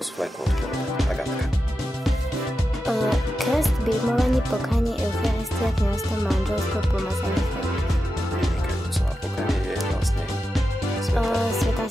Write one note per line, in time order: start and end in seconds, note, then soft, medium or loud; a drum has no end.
0.00 0.42 A3 medium
0.00 0.42 G4 medium
0.00 0.42 C6 medium
0.46 0.57 C2 loud
0.46 0.82 C4 loud
0.46 0.82 D4 medium
0.46 0.82 E4 medium
0.46 0.82 G4 medium
0.46 4.67 B4 medium
0.46 0.82 B4 loud
0.46 4.67 E5 medium
0.46 kick loud
0.46 closed hi-hat medium
0.46 high bongo medium
0.46 cabasa medium
0.61 closed hi-hat medium
0.61 high conga medium
0.61 cabasa soft
0.73 0.84 C3 medium
0.73 1.49 G4 loud
0.73 open hi-hat loud
0.73 cabasa medium
0.87 0.96 C3 medium
0.87 1.08 C4 medium
0.87 1.08 D4 medium
0.87 1.08 E4 medium
0.87 1.09 G4 medium
0.87 1.09 B4 medium
0.87 closed hi-hat medium
0.87 high bongo medium
0.87 cabasa soft
0.99 1.10 C2 medium
0.99 kick loud
0.99 snare loud
0.99 closed hi-hat loud
0.99 cabasa medium
1.14 closed hi-hat medium
1.14 high conga medium
1.14 cabasa soft
1.26 1.37 C3 medium
1.26 1.41 C4 medium
1.26 1.41 D4 medium
1.26 1.41 E4 medium
1.26 1.41 G4 medium
1.26 1.41 B4 loud
1.26 open hi-hat loud
1.26 cabasa medium
1.41 1.50 C3 medium
1.41 kick medium
1.41 cross-stick medium
1.41 closed hi-hat medium
1.41 high bongo medium
1.41 cabasa soft
1.53 1.73 C2 medium
1.53 2.02 G4 loud
1.53 kick loud
1.53 closed hi-hat loud
1.53 cabasa medium
1.67 closed hi-hat medium
1.67 high conga medium
1.79 1.90 C3 medium
1.79 open hi-hat loud
1.79 high bongo medium
1.79 low conga medium
1.79 cabasa medium
1.94 2.02 C3 medium
1.94 closed hi-hat medium
1.94 cabasa soft
2.06 2.26 C2 medium
2.06 2.33 C5 loud
2.06 kick loud
2.06 snare loud
2.06 closed hi-hat medium
2.06 cabasa medium
2.21 closed hi-hat medium
2.21 cabasa medium
2.32 2.43 C3 medium
2.32 2.47 C4 loud
2.32 2.47 D4 medium
2.32 2.47 E4 medium
2.32 2.47 G4 medium
2.32 4.45 B4 loud
2.32 2.47 D5 loud
2.32 open hi-hat loud
2.32 high bongo medium
2.32 high conga medium
2.32 cabasa medium
2.47 2.56 C3 medium
2.47 closed hi-hat medium
2.47 cabasa soft
2.59 2.70 C2 loud
2.59 kick loud
2.59 closed hi-hat loud
2.59 cabasa medium
2.73 cross-stick medium
2.73 closed hi-hat medium
2.73 high bongo medium
2.73 high conga medium
2.73 cabasa soft
2.85 2.96 C3 medium
2.85 open hi-hat loud
2.85 cabasa medium
3.00 3.09 C3 medium
3.00 3.36 C4 loud
3.00 3.36 D4 medium
3.00 3.36 E4 medium
3.00 3.36 G4 medium
3.00 3.36 B4 loud
3.00 closed hi-hat medium
3.00 cabasa soft
3.12 3.23 C2 loud
3.12 kick loud
3.12 snare loud
3.12 closed hi-hat loud
3.12 cabasa medium
3.27 closed hi-hat medium
3.27 high bongo medium
3.27 high conga medium
3.27 cabasa soft
3.38 3.49 C3 medium
3.38 4.15 C4 loud
3.38 4.15 D4 medium
3.38 4.16 E4 medium
3.38 4.16 G4 medium
3.38 4.16 B4 loud
3.38 open hi-hat loud
3.38 cabasa medium
3.53 3.62 C3 medium
3.53 kick medium
3.53 cross-stick medium
3.53 closed hi-hat soft
3.53 cabasa soft
3.65 3.85 C2 medium
3.65 kick loud
3.65 snare medium
3.65 closed hi-hat medium
3.65 high bongo medium
3.65 cabasa medium
3.80 closed hi-hat medium
3.92 4.02 C3 medium
3.92 open hi-hat loud
3.92 low conga medium
3.92 cabasa medium
4.06 4.15 C3 medium
4.06 closed hi-hat medium
4.06 cabasa medium
4.17 4.38 C2 medium
4.17 4.70 C4 medium
4.17 4.70 D4 medium
4.17 4.70 E4 medium
4.17 4.70 G4 medium
4.17 4.70 D5 medium
4.17 kick loud
4.17 snare loud
4.17 closed hi-hat loud
4.17 high bongo medium
4.17 cabasa medium
4.33 kick medium
4.33 closed hi-hat medium
4.33 high conga medium
4.33 cabasa soft
4.45 4.55 C3 medium
4.45 open hi-hat loud
4.45 cabasa medium
4.60 4.68 C3 medium
4.60 closed hi-hat medium
4.60 high bongo medium
4.60 high conga medium
4.60 cabasa soft
4.71 4.82 F1 loud
4.71 8.92 A4 medium
4.71 8.92 E6 medium
4.71 8.92 F6 medium
4.71 kick loud
4.71 closed hi-hat medium
4.71 cabasa medium
4.86 closed hi-hat medium
4.86 high conga medium
4.86 cabasa soft
4.98 5.08 F2 medium
4.98 5.74 A4 loud
4.98 open hi-hat loud
4.98 cabasa medium
5.12 5.21 F2 medium
5.12 5.33 C4 medium
5.12 5.33 E4 medium
5.12 5.33 F4 medium
5.12 5.33 G4 medium
5.12 5.33 A4 medium
5.12 closed hi-hat medium
5.12 high bongo soft
5.12 cabasa medium
5.24 5.35 F1 loud
5.24 kick loud
5.24 snare loud
5.24 closed hi-hat loud
5.24 cabasa medium
5.39 closed hi-hat soft
5.39 high conga medium
5.39 cabasa medium
5.50 5.62 F2 medium
5.50 5.65 C4 medium
5.50 5.66 E4 medium
5.50 5.66 F4 medium
5.50 5.66 G4 medium
5.50 5.66 A4 loud
5.50 open hi-hat loud
5.50 high bongo medium
5.50 cabasa medium
5.66 5.74 F2 medium
5.66 kick medium
5.66 cross-stick medium
5.66 closed hi-hat medium
5.66 cabasa soft
5.77 5.97 F1 medium
5.77 6.27 A4 loud
5.77 kick loud
5.77 closed hi-hat medium
5.77 cabasa medium
5.92 closed hi-hat medium
5.92 high conga medium
6.04 6.15 F2 medium
6.04 open hi-hat loud
6.04 high bongo medium
6.04 low conga medium
6.04 cabasa medium
6.19 6.27 F2 medium
6.19 closed hi-hat medium
6.19 cabasa medium
6.30 6.51 F1 medium
6.30 6.57 C5 loud
6.30 kick loud
6.30 snare loud
6.30 closed hi-hat medium
6.30 cabasa medium
6.46 closed hi-hat medium
6.46 high bongo medium
6.46 cabasa soft
6.57 6.68 F2 medium
6.57 6.72 C4 medium
6.57 6.72 E4 medium
6.57 6.72 F4 medium
6.57 6.72 G4 medium
6.57 8.70 B4 loud
6.57 6.72 D5 loud
6.57 open hi-hat loud
6.57 high conga medium
6.57 cabasa medium
6.71 6.80 F2 medium
6.71 closed hi-hat medium
6.71 cabasa medium
6.83 6.94 F1 loud
6.83 kick loud
6.83 closed hi-hat medium
6.83 cabasa medium
6.98 cross-stick medium
6.98 closed hi-hat medium
6.98 high bongo medium
6.98 high conga medium
6.98 cabasa medium
7.10 7.21 F2 medium
7.10 open hi-hat medium
7.10 cabasa medium
7.25 7.33 F2 medium
7.25 7.60 C4 loud
7.25 7.61 E4 medium
7.25 7.61 F4 medium
7.25 7.61 G4 medium
7.25 7.61 A4 loud
7.25 closed hi-hat medium
7.25 cabasa soft
7.37 7.48 F1 loud
7.37 kick loud
7.37 snare loud
7.37 closed hi-hat loud
7.37 high bongo medium
7.37 cabasa medium
7.51 closed hi-hat medium
7.51 high conga medium
7.51 cabasa soft
7.63 7.74 F2 medium
7.63 8.28 C4 medium
7.63 8.28 E4 medium
7.63 8.28 F4 medium
7.63 8.29 G4 medium
7.63 8.29 A4 loud
7.63 open hi-hat loud
7.63 cabasa medium
7.78 7.87 F2 medium
7.78 kick medium
7.78 cross-stick medium
7.78 closed hi-hat medium
7.78 cabasa medium
7.89 8.10 F1 medium
7.89 kick loud
7.89 snare medium
7.89 closed hi-hat loud
7.89 high bongo soft
7.89 cabasa medium
8.05 closed hi-hat medium
8.16 8.27 F2 medium
8.16 open hi-hat loud
8.16 low conga medium
8.16 cabasa medium
8.31 8.40 F2 medium
8.31 8.52 C4 loud
8.31 8.52 E4 medium
8.31 8.52 F4 medium
8.31 8.52 G4 medium
8.31 8.52 A4 loud
8.31 closed hi-hat medium
8.31 high bongo medium
8.31 cabasa soft
8.43 8.63 F1 medium
8.43 kick loud
8.43 snare loud
8.43 closed hi-hat loud
8.43 cabasa medium
8.57 8.69 C4 medium
8.57 8.69 E4 medium
8.57 8.70 F4 medium
8.57 8.70 G4 medium
8.57 8.70 A4 medium
8.57 kick medium
8.57 closed hi-hat medium
8.57 high conga medium
8.57 cabasa medium
8.69 8.80 F2 medium
8.69 open hi-hat loud
8.69 cabasa medium
8.84 8.93 F2 medium
8.84 closed hi-hat medium
8.84 high bongo soft
8.84 high conga medium
8.84 cabasa soft
8.96 9.07 G1 loud
8.96 11.90 B4 medium
8.96 11.06 G5 medium
8.96 11.90 F6 medium
8.96 kick loud
8.96 closed hi-hat loud
8.96 high bongo medium
8.96 cabasa medium
9.11 closed hi-hat medium
9.11 high conga medium
9.11 cabasa soft
9.22 9.33 G2 medium
9.22 9.98 G4 loud
9.22 open hi-hat loud
9.22 cabasa medium
9.37 9.46 G2 medium
9.37 9.58 B3 medium
9.37 9.58 D4 medium
9.37 9.58 F4 medium
9.37 9.58 G4 medium
9.37 9.58 A4 medium
9.37 closed hi-hat medium
9.37 high bongo medium
9.37 cabasa soft
9.49 9.60 G1 loud
9.49 kick loud
9.49 snare loud
9.49 closed hi-hat medium
9.49 cabasa medium
9.64 closed hi-hat medium
9.64 high conga medium
9.64 cabasa soft
9.75 9.86 G2 medium
9.75 9.90 B3 medium
9.75 9.90 D4 medium
9.75 9.90 F4 medium
9.75 9.91 G4 medium
9.75 9.91 A4 loud
9.75 open hi-hat loud
9.75 cabasa medium
9.90 9.99 G2 medium
9.90 kick medium
9.90 cross-stick medium
9.90 closed hi-hat medium
9.90 high bongo medium
9.90 cabasa soft
10.02 10.22 G1 medium
10.02 10.52 G4 loud
10.02 kick loud
10.02 closed hi-hat medium
10.02 cabasa medium
10.17 closed hi-hat medium
10.17 high conga medium
10.29 10.39 G2 medium
10.29 open hi-hat loud
10.29 high bongo medium
10.29 low conga medium
10.29 cabasa medium
10.43 10.52 G2 medium
10.43 closed hi-hat medium
10.43 cabasa soft
10.55 10.75 G1 medium
10.55 10.82 C5 loud
10.55 kick loud
10.55 snare loud
10.55 closed hi-hat medium
10.55 cabasa medium
10.71 closed hi-hat medium
10.71 cabasa medium
10.81 10.92 G2 medium
10.81 10.96 B3 loud
10.81 10.96 D4 medium
10.81 10.97 F4 medium
10.81 10.97 G4 medium
10.81 11.90 B4 loud
10.81 10.97 D5 loud
10.81 open hi-hat loud
10.81 high bongo medium
10.81 high conga medium
10.81 cabasa medium
10.96 11.05 G2 medium
10.96 closed hi-hat medium
10.96 cabasa medium
11.08 11.19 G1 loud
11.08 11.90 A5 medium
11.08 kick loud
11.08 closed hi-hat medium
11.08 cabasa medium
11.23 cross-stick medium
11.23 closed hi-hat medium
11.23 high bongo medium
11.23 high conga medium
11.23 cabasa medium
11.34 11.46 G2 medium
11.34 open hi-hat loud
11.34 cabasa medium
11.49 11.58 G2 medium
11.49 11.85 B3 loud
11.49 11.85 D4 medium
11.49 11.85 F4 medium
11.49 11.85 G4 medium
11.49 11.85 A4 loud
11.49 closed hi-hat medium
11.49 cabasa medium
11.61 11.72 G1 loud
11.61 kick loud
11.61 snare loud
11.61 closed hi-hat loud
11.61 cabasa medium
11.77 closed hi-hat medium
11.77 high bongo medium
11.77 high conga medium
11.77 cabasa medium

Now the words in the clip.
z fleku odpovedať? Agatka. Uh, krst, birmovanie, pokhanie, eucharistia, kniazstvo, manželstvo, pomazanie chorých. Vynikajúco. A pokanie je vlastne sveta? Uh, svetá